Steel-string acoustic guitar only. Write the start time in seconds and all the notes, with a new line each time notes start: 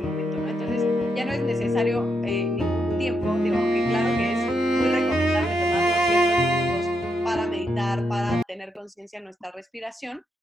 0.04 D#3
0.38 D#4
0.68 A#3
1.01 D#4
1.30 A#2
1.63 A#3
1.96 D#4
2.28 G4
2.59 F2 F3 G#3 D#4 G#4
2.90 G#3
3.23 F3
3.55 G#3
3.85 C3
4.17 F3
4.50 G#3
4.81 D#4
5.11 F2
5.43 G#3
5.74 F3
6.08 G#3
6.38 C3
6.70 F3
7.02 G#3
7.36 D#4
7.67 A#2
7.99 G#3
8.29 F3